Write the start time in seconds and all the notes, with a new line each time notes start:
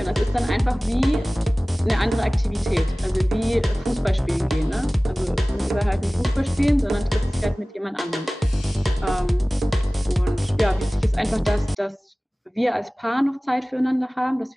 0.05 G1, closed hi-hat
0.16 kick, snare, closed hi-hat
0.27 G1, closed hi-hat
0.38 G1, open hi-hat
0.49 G1, closed hi-hat, high bongo
0.59 kick, closed hi-hat
0.70 F1, closed hi-hat
0.81 F1, open hi-hat
0.92 F1, closed hi-hat
1.03 kick, snare, closed hi-hat
1.14 A1, closed hi-hat, high bongo
1.25 A1, open hi-hat
1.36 A1, closed hi-hat
1.41 closed hi-hat
1.46 kick, closed hi-hat, high bongo
1.57 F1, closed hi-hat
1.68 F1, open hi-hat
1.79 F1, closed hi-hat
1.90 kick, snare, closed hi-hat
2.01 C2, closed hi-hat
2.12 C2, open hi-hat, high bongo
2.22 C2, closed hi-hat
2.33 kick, closed hi-hat
2.44 F1, closed hi-hat
2.55 F1, open hi-hat
2.66 F1, open hi-hat, high bongo
2.77 kick, snare, closed hi-hat
2.88 F1, closed hi-hat
2.99 F1, open hi-hat
3.09 F1, closed hi-hat
3.15 closed hi-hat
3.20 kick, closed hi-hat
3.31 F1, closed hi-hat, high bongo
3.42 F1, open hi-hat
3.53 F1, closed hi-hat
3.64 kick, snare, closed hi-hat
3.75 F1, closed hi-hat
3.85 F1, open hi-hat, high bongo
3.96 F1, closed hi-hat
4.07 kick, closed hi-hat
4.18 C2, closed hi-hat
4.29 C2, open hi-hat
4.40 C2, closed hi-hat
4.51 kick, snare, closed hi-hat, high bongo
4.62 G1, closed hi-hat
4.72 G1, open hi-hat
4.83 G1, closed hi-hat
4.89 closed hi-hat
4.94 kick, closed hi-hat
5.05 F1, closed hi-hat, high bongo
5.16 F1, open hi-hat
5.27 F1, closed hi-hat
5.38 kick, snare, closed hi-hat
5.49 C2, closed hi-hat
5.59 C2, open hi-hat
5.70 C2, closed hi-hat, high bongo
5.81 kick, closed hi-hat
5.92 F1, closed hi-hat
6.03 F1, open hi-hat
6.14 F1, open hi-hat
6.25 kick, snare, closed hi-hat, high bongo
6.36 F1, closed hi-hat
6.46 F1, open hi-hat
6.57 F1, closed hi-hat
6.63 closed hi-hat
6.68 kick, closed hi-hat
6.79 F1, closed hi-hat
6.90 F1, open hi-hat, high bongo
7.01 F1, closed hi-hat
7.12 kick, snare, closed hi-hat
7.22 F1, closed hi-hat
7.33 F1, open hi-hat
7.44 F1, closed hi-hat, high bongo
7.99 snare
8.13 snare
8.28 snare
8.42 kick, closed hi-hat, crash, high bongo
8.53 G1, closed hi-hat
8.64 G1, open hi-hat
8.75 G1, closed hi-hat
8.86 kick, snare, closed hi-hat
8.96 D1, closed hi-hat
9.07 D1, open hi-hat, high bongo
9.18 D1, closed hi-hat
9.29 kick, closed hi-hat
9.40 G1, closed hi-hat
9.51 G1, open hi-hat
9.62 G1, closed hi-hat, high bongo
9.73 kick, snare, closed hi-hat
9.83 G1, closed hi-hat
9.94 G1, open hi-hat
10.05 G1, closed hi-hat
10.11 closed hi-hat
10.16 kick, closed hi-hat
10.27 G1, closed hi-hat, high bongo
10.38 G1, open hi-hat
10.49 G1, closed hi-hat
10.59 kick, snare, closed hi-hat
10.70 G1, closed hi-hat
10.81 G1, open hi-hat, high bongo
10.92 G1, closed hi-hat
11.03 kick, closed hi-hat
11.14 F1, closed hi-hat
11.25 F1, open hi-hat
11.36 F1, closed hi-hat
11.46 kick, snare, closed hi-hat, high bongo
11.57 G1, closed hi-hat
11.68 G1, open hi-hat